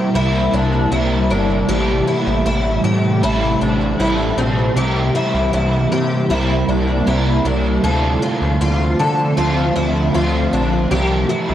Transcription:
Already playing: C3 G3 A#3 C4 E4 G4 A#4
0.14 C2 G3 C4 E4 A#4
0.54 C2 D4
0.91 C2 G3 C4 E4 A#4
1.30 G1 D4
1.67 A1 A2 C3 E3 G3 A3 C4 G4
1.71 E4 A4
2.07 E4
2.26 A1
2.46 A1 E4
2.84 A2 G4
3.21 A1 G3 C4 E4 A4
3.61 A1 D4
3.98 A1 G3 C4 E4 A4
4.37 A#1 C4
4.74 C2 C3 E3 G3 A#3 C4 E4 G4
4.79 E4 A#4
5.15 E4
5.34 C2
5.53 C2 E4
5.91 C3 G4
6.29 C2 G3 C4 E4 A#4
6.68 C2 D4
7.06 C2 G3 C4 E4 A#4
7.45 C2 D4
7.82 D2 D3 F3 A3 C4 A4
7.87 F4 C5
8.22 F4
8.41 D2
8.61 D2 F4
8.99 D3 A4
9.37 D2 A3 C4 F4 C5
9.76 D2 E4
10.13 D2 A3 C4 F4 C5
10.53 A#1 D4
10.90 C2 C3 E3 G3 A#3 C4 E4 G4
10.94 E4 A#4
11.30 E4
11.50 C2

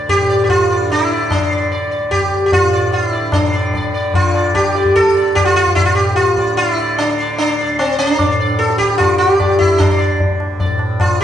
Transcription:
Already playing: D2 A2 D3
0.09 G4, tabla tin, tabla ge
0.16 A2
0.30 D5
0.44 G4
0.49 F4, tabla tin, tabla ge
0.70 D5
0.76 D3
0.90 E4, tabla te
1.12 D5
1.30 D4, tabla na, tabla ge
1.39 D3
1.52 D5
1.72 D5
1.91 D5
1.98 D2
2.11 G4, tabla tin, tabla ge
2.46 G4
2.52 F4, tabla tin, tabla ge
2.61 A2
2.73 D5
2.92 F4, tabla te
3.05 E4
3.13 D5
3.20 D3
3.32 A2 D4, tabla na, tabla ge
3.54 D5
3.74 D5, tabla tin, tabla ge
3.94 D3 D5
4.14 F4, tabla tin, tabla ge
4.34 D5, tabla na
4.54 D3 G4, tabla na, tabla ge
4.75 D5, tabla te
4.85 tabla ge
4.95 A4, tabla tin, tabla ge
5.17 D2 D5
5.35 G4, tabla na, tabla ge
5.45 F4
5.56 F4, tabla te
5.67 tabla ge
5.75 A2 E4, tabla tin, tabla ge
5.85 F4
5.95 G4
6.16 F4, tabla te
6.27 tabla te
6.37 D3 D5, tabla ke
6.48 tabla te
6.57 F4, tabla tin
6.69 E4
6.80 D5
6.98 D3 D4, tabla na
7.21 D5
7.38 D4, tabla tin
7.61 D2 D5
7.79 C4, tabla na
7.99 D4
8.19 A2 D5, tabla na, tabla ge
8.40 D5
8.59 A4, tabla te
8.70 tabla te
8.78 G4, tabla ke
8.82 D3
8.90 tabla te
8.98 F4, tabla na, tabla ge
9.18 G4
9.40 D5, tabla na, tabla ge
9.44 D3
9.59 E4, tabla ge
9.78 D4, tabla na, tabla ge
9.98 D5
10.04 D2
10.20 tabla tin, tabla ge
10.40 tabla na
10.60 D5, tabla tin, tabla ge
10.65 A2
10.79 tabla na
11.00 F4, tabla na, tabla ge
11.20 G4, tabla te

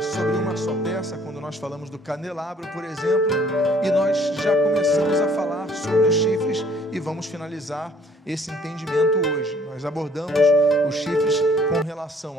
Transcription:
Already playing: D3 G4 A4 C5 D5
0.13 A2 G4
0.34 E3 G#4
0.46 A4
0.50 A3
0.68 C4
0.85 E4
2.63 G4
2.97 A4
3.29 C3 C5
3.48 G3
3.65 C4
3.84 D4
4.01 G4
4.37 D3 D5
4.76 D5
4.87 D3
4.91 E3 G3
5.00 A3 C4
5.05 D4 E4
5.12 G4
5.69 G4
5.83 A2 A4
6.04 E3
6.21 A3
6.40 C4
6.59 E4
8.48 G4
8.87 A4
9.23 C5
10.28 D3
10.35 D5
10.71 C5
11.06 A4
11.15 A4
11.20 A4
11.27 A4
11.34 A4
11.41 A4
11.57 G4
11.75 A4

